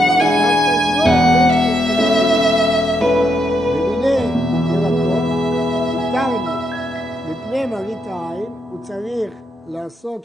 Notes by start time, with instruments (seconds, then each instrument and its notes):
Already playing: grand piano E1 E2 G#3 D4 E4, violin F#5
0.20 grand piano G#3 D4 E4, violin G#5
1.05 grand piano E1 E2, violin F#5
1.50 violin E5
1.98 grand piano A3 C#4 E4
3.00 grand piano A3 C#4 E4, violin B4
4.16 grand piano E2, violin E5
4.35 grand piano B2
4.53 grand piano E3
4.71 grand piano G#3
4.90 grand piano B3
5.11 grand piano E4
5.31 grand piano G#4
5.52 grand piano B4
5.75 grand piano E5
5.98 grand piano G#5
6.22 grand piano B5
6.46 grand piano E6
6.72 grand piano G#6
6.96 grand piano B6